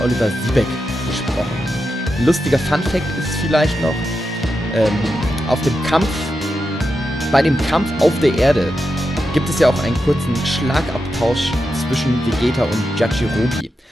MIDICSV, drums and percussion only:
0, 0, Header, 1, 2, 480
1, 0, Start_track
1, 0, Tempo, 788436
1, 1256, Time_signature, 4, 2, 24, 8
1, 8283, End_track
2, 0, Start_track
2, 0, Title_t, "Drums"
2, 58, Note_on_c, 9, 46, 60
2, 119, Note_off_c, 9, 46, 0
2, 294, Note_on_c, 9, 46, 71
2, 298, Note_on_c, 9, 36, 109
2, 355, Note_off_c, 9, 46, 0
2, 359, Note_off_c, 9, 36, 0
2, 536, Note_on_c, 9, 46, 70
2, 597, Note_off_c, 9, 46, 0
2, 662, Note_on_c, 9, 38, 37
2, 723, Note_off_c, 9, 38, 0
2, 778, Note_on_c, 9, 36, 108
2, 778, Note_on_c, 9, 46, 81
2, 783, Note_on_c, 9, 38, 104
2, 839, Note_off_c, 9, 36, 0
2, 839, Note_off_c, 9, 46, 0
2, 844, Note_off_c, 9, 38, 0
2, 1017, Note_on_c, 9, 46, 65
2, 1078, Note_off_c, 9, 46, 0
2, 1256, Note_on_c, 9, 46, 80
2, 1258, Note_on_c, 9, 36, 109
2, 1317, Note_off_c, 9, 46, 0
2, 1318, Note_off_c, 9, 36, 0
2, 1495, Note_on_c, 9, 46, 58
2, 1556, Note_off_c, 9, 46, 0
2, 1738, Note_on_c, 9, 36, 123
2, 1739, Note_on_c, 9, 46, 79
2, 1744, Note_on_c, 9, 38, 118
2, 1799, Note_off_c, 9, 36, 0
2, 1799, Note_off_c, 9, 46, 0
2, 1805, Note_off_c, 9, 38, 0
2, 1979, Note_on_c, 9, 46, 59
2, 2039, Note_off_c, 9, 46, 0
2, 2219, Note_on_c, 9, 36, 94
2, 2220, Note_on_c, 9, 46, 69
2, 2280, Note_off_c, 9, 36, 0
2, 2281, Note_off_c, 9, 46, 0
2, 2460, Note_on_c, 9, 46, 63
2, 2521, Note_off_c, 9, 46, 0
2, 2699, Note_on_c, 9, 36, 114
2, 2703, Note_on_c, 9, 38, 64
2, 2760, Note_off_c, 9, 36, 0
2, 2764, Note_off_c, 9, 38, 0
2, 2946, Note_on_c, 9, 38, 91
2, 3007, Note_off_c, 9, 38, 0
2, 3068, Note_on_c, 9, 38, 96
2, 3129, Note_off_c, 9, 38, 0
2, 3182, Note_on_c, 9, 36, 98
2, 3185, Note_on_c, 9, 42, 64
2, 3243, Note_off_c, 9, 36, 0
2, 3246, Note_off_c, 9, 42, 0
2, 3426, Note_on_c, 9, 42, 71
2, 3487, Note_off_c, 9, 42, 0
2, 3662, Note_on_c, 9, 36, 106
2, 3663, Note_on_c, 9, 42, 81
2, 3669, Note_on_c, 9, 38, 124
2, 3723, Note_off_c, 9, 36, 0
2, 3724, Note_off_c, 9, 42, 0
2, 3730, Note_off_c, 9, 38, 0
2, 3903, Note_on_c, 9, 42, 72
2, 3964, Note_off_c, 9, 42, 0
2, 4143, Note_on_c, 9, 36, 101
2, 4145, Note_on_c, 9, 42, 62
2, 4204, Note_off_c, 9, 36, 0
2, 4206, Note_off_c, 9, 42, 0
2, 4384, Note_on_c, 9, 42, 78
2, 4445, Note_off_c, 9, 42, 0
2, 4622, Note_on_c, 9, 36, 111
2, 4624, Note_on_c, 9, 42, 69
2, 4629, Note_on_c, 9, 38, 98
2, 4683, Note_off_c, 9, 36, 0
2, 4685, Note_off_c, 9, 42, 0
2, 4690, Note_off_c, 9, 38, 0
2, 4865, Note_on_c, 9, 42, 77
2, 4926, Note_off_c, 9, 42, 0
2, 5102, Note_on_c, 9, 36, 102
2, 5102, Note_on_c, 9, 42, 64
2, 5163, Note_off_c, 9, 36, 0
2, 5163, Note_off_c, 9, 42, 0
2, 5342, Note_on_c, 9, 42, 72
2, 5402, Note_off_c, 9, 42, 0
2, 5461, Note_on_c, 9, 42, 73
2, 5522, Note_off_c, 9, 42, 0
2, 5580, Note_on_c, 9, 42, 72
2, 5581, Note_on_c, 9, 36, 108
2, 5586, Note_on_c, 9, 38, 115
2, 5641, Note_off_c, 9, 42, 0
2, 5642, Note_off_c, 9, 36, 0
2, 5647, Note_off_c, 9, 38, 0
2, 5824, Note_on_c, 9, 42, 62
2, 5885, Note_off_c, 9, 42, 0
2, 5940, Note_on_c, 9, 42, 65
2, 6001, Note_off_c, 9, 42, 0
2, 6060, Note_on_c, 9, 36, 98
2, 6060, Note_on_c, 9, 42, 60
2, 6121, Note_off_c, 9, 36, 0
2, 6121, Note_off_c, 9, 42, 0
2, 6301, Note_on_c, 9, 42, 72
2, 6362, Note_off_c, 9, 42, 0
2, 6541, Note_on_c, 9, 36, 109
2, 6541, Note_on_c, 9, 42, 64
2, 6547, Note_on_c, 9, 38, 115
2, 6601, Note_off_c, 9, 36, 0
2, 6602, Note_off_c, 9, 42, 0
2, 6607, Note_off_c, 9, 38, 0
2, 6781, Note_on_c, 9, 42, 69
2, 6842, Note_off_c, 9, 42, 0
2, 7020, Note_on_c, 9, 36, 94
2, 7020, Note_on_c, 9, 42, 70
2, 7081, Note_off_c, 9, 36, 0
2, 7081, Note_off_c, 9, 42, 0
2, 7263, Note_on_c, 9, 42, 62
2, 7324, Note_off_c, 9, 42, 0
2, 7500, Note_on_c, 9, 42, 73
2, 7501, Note_on_c, 9, 36, 113
2, 7505, Note_on_c, 9, 38, 113
2, 7561, Note_off_c, 9, 42, 0
2, 7562, Note_off_c, 9, 36, 0
2, 7566, Note_off_c, 9, 38, 0
2, 7744, Note_on_c, 9, 42, 69
2, 7805, Note_off_c, 9, 42, 0
2, 7982, Note_on_c, 9, 36, 94
2, 7982, Note_on_c, 9, 42, 74
2, 8043, Note_off_c, 9, 36, 0
2, 8043, Note_off_c, 9, 42, 0
2, 8111, Note_on_c, 9, 38, 36
2, 8172, Note_off_c, 9, 38, 0
2, 8225, Note_on_c, 9, 42, 81
2, 8283, Note_off_c, 9, 42, 0
2, 8283, End_track
0, 0, End_of_file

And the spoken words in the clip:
Oliver Siebeck gesprochen. Ein lustiger Fun-Fact ist vielleicht noch, ähm, auf dem Kampf bei dem Kampf auf der Erde gibt es ja auch einen kurzen Schlagabtausch zwischen Vegeta und Jajirobe.